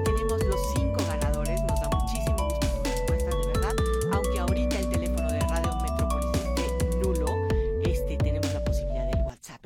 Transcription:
Already playing: ambient pad F#3
0.06 808-style bass F#1, ambient pad C#3 A3, vibraphone A4, synth bell C#6, kick, closed hi-hat
0.17 closed hi-hat
0.29 808-style bass F#2, closed hi-hat
0.41 808-style bass F#1, vibraphone B4, kick, closed hi-hat
0.52 vibraphone C#5, synth bell B5, closed hi-hat
0.64 808-style bass C#2, closed hi-hat
0.76 808-style bass F#2, vibraphone D5, kick, closed hi-hat
0.99 snare, closed hi-hat
1.10 808-style bass A1, closed hi-hat
1.21 808-style bass F#1, kick, closed hi-hat
1.34 closed hi-hat
1.45 vibraphone E5, closed hi-hat
1.57 closed hi-hat
1.69 808-style bass F#1, synth bell A5, kick, closed hi-hat
1.76 closed hi-hat
1.84 closed hi-hat
1.92 808-style bass F#1, ambient pad E3, vibraphone F#5, synth bell C#6, kick, closed hi-hat
2.00 closed hi-hat
2.07 closed hi-hat
2.15 808-style bass A1, vibraphone E5, closed hi-hat
2.27 808-style bass C#2, kick, closed hi-hat
2.38 vibraphone D5, synth bell B5, closed hi-hat
2.50 808-style bass A1, closed hi-hat
2.62 808-style bass E1, kick, snare, open hi-hat
2.73 vibraphone C#5
2.85 vibraphone B4, synth bell A5, snare, closed hi-hat
2.97 closed hi-hat
3.08 808-style bass C#2, kick, closed hi-hat
3.20 closed hi-hat
3.31 808-style bass F#1, synth bell C#6, closed hi-hat
3.43 closed hi-hat
3.54 808-style bass F#1, vibraphone A4, synth bell E6, kick, closed hi-hat
3.62 closed hi-hat
3.70 closed hi-hat
3.78 808-style bass B1, ambient pad D3 F#3 B3, vibraphone A4, synth bell D6, kick, closed hi-hat
3.86 closed hi-hat
3.94 closed hi-hat
4.01 808-style bass F#3, closed hi-hat
4.13 808-style bass B1, vibraphone B4, kick, closed hi-hat
4.24 vibraphone C#5, synth bell C#6, closed hi-hat
4.36 closed hi-hat
4.48 808-style bass B1, vibraphone D5, kick, closed hi-hat
4.71 snare, closed hi-hat
4.83 808-style bass A1, closed hi-hat
4.94 808-style bass B1, kick, closed hi-hat
5.06 closed hi-hat
5.18 vibraphone E5, closed hi-hat
5.29 808-style bass F#2, closed hi-hat
5.41 808-style bass B1, synth bell B5, kick, closed hi-hat
5.49 closed hi-hat
5.56 closed hi-hat
5.64 808-style bass B1, ambient pad E3, vibraphone F#5, synth bell D6, kick, closed hi-hat
5.72 closed hi-hat
5.80 closed hi-hat
5.87 808-style bass D2, vibraphone E5, closed hi-hat
5.99 808-style bass B1, kick, closed hi-hat
6.10 vibraphone D5, synth bell C#6, closed hi-hat
6.22 closed hi-hat
6.34 808-style bass B1, kick, snare, open hi-hat
6.45 vibraphone C#5
6.57 vibraphone B4, synth bell B5, snare, closed hi-hat
6.69 closed hi-hat
6.80 808-style bass B1, kick, closed hi-hat
6.92 closed hi-hat
7.04 808-style bass B1, closed hi-hat
7.15 closed hi-hat
7.27 808-style bass F#2, vibraphone A4, synth bell A5, closed hi-hat
7.50 808-style bass F#1, vibraphone A4, kick
7.73 808-style bass F#2
7.85 808-style bass F#1, vibraphone B4, kick
7.96 vibraphone C#5
8.08 808-style bass C#2
8.20 808-style bass F#2, vibraphone D5, kick
8.43 snare
8.55 808-style bass A1
8.66 808-style bass F#1, kick
8.90 vibraphone E5
9.13 808-style bass F#1, kick

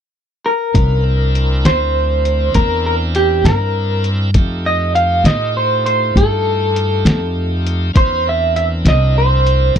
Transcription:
0.46 clean electric guitar A#4
0.73 upright bass C2, tonewheel organ C#4 D#4 F4 B4, kick, closed hi-hat
1.03 tonewheel organ C4 D4 E4 A#4
1.35 closed hi-hat
1.65 upright bass D2, clean electric guitar C5, snare, closed hi-hat
2.25 closed hi-hat
2.54 upright bass E2, clean electric guitar A#4, kick, closed hi-hat
2.86 clean electric guitar A#4
3.15 clean electric guitar G4, closed hi-hat
3.44 upright bass G2, clean electric guitar A#4, snare, closed hi-hat
4.04 closed hi-hat
4.34 upright bass F2, tonewheel organ A3 D#4 F4 G4, kick, closed hi-hat
4.66 clean electric guitar D#5
4.95 clean electric guitar F5, closed hi-hat
5.24 upright bass A2, clean electric guitar D#5, snare, closed hi-hat
5.57 clean electric guitar C5
5.86 clean electric guitar C5, closed hi-hat
6.16 upright bass G2, clean electric guitar A4, kick, closed hi-hat
6.76 closed hi-hat
7.05 upright bass F2, snare, closed hi-hat
7.67 closed hi-hat
7.93 upright bass E2, tonewheel organ C#4 D#4 F4 B4, clean electric guitar C5, kick, closed hi-hat
8.25 tonewheel organ C4 D4 E4 A#4
8.29 clean electric guitar E5
8.56 clean electric guitar E5, closed hi-hat
8.85 upright bass C2, clean electric guitar D#5, snare, closed hi-hat
9.18 clean electric guitar C5
9.47 closed hi-hat
9.76 upright bass A#1, kick, closed hi-hat

